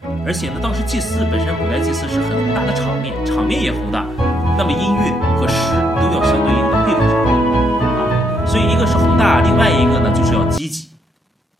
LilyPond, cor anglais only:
\new Staff \with { instrumentName = "Cor anglais" } { \time 2/4 \key e \major \tempo 4 = 114 r2 | r2 | r2 | r2 |
cis''8 b'4. | a'8 e''4 cis''8 | dis''8 cis''8 e''16 dis''16 cis''8 | b'4 dis''4 |
e''2~ | e''2 | }